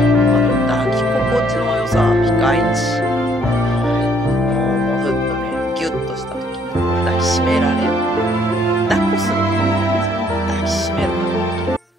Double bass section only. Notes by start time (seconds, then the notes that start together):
Already playing: A#1
0.50 A#1
1.21 A#1
1.93 A1
2.64 A1
3.41 A#1
4.25 C2
5.09 C2
5.94 C2
6.72 F2
8.16 A2
8.88 G2
10.29 E2
10.97 F2